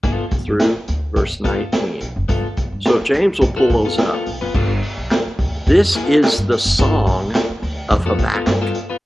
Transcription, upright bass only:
\new Staff \with { instrumentName = "Upright bass" } { \clef bass \time 4/4 \key g \mixolydian \tempo 4 = 107 g,,16 r8 g,16 r8 d,8 r8 g,,16 r8. b,,16 fis,,16 | g,,16 r8 g,16 r8 d,8 r8 g,,16 r8. b,,16 fis,,16 | g,,8 r16 b,,16 r8 d,8 f,8 r8. g,16 r16 fis,,16 | g,,8 r16 b,,16 r8 d,8 f,8 r8 g,8 r8 | }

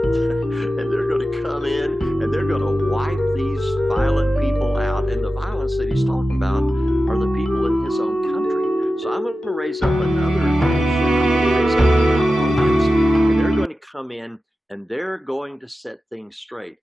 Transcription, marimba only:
\new Staff \with { instrumentName = "Marimba" } { \time 5/4 \key d \mixolydian \tempo 4 = 153 e'4 d'8 bes'8 f'8 g'8 bes'4 g'8 g'8 | e'4 d'8 bes'8 fis'8 g'8 bes'4 g'8 g'8 | e'4 d'8 bes'8 fis'8 g'8 bes'4 g'8 g'8 | e'4 c'8 g'8 e'8 fis'8 g4 e'8 e'8 |
e'4 d'8 a'8 e'8 fis'8 a'4 fis'8 fis'8 | fis'8 e'4 d'8 e'8 e'8 d'8 e'4 e'8 | fis'8 e'4 d'8 e'8 e'8 d'8 e'4 e'8 | }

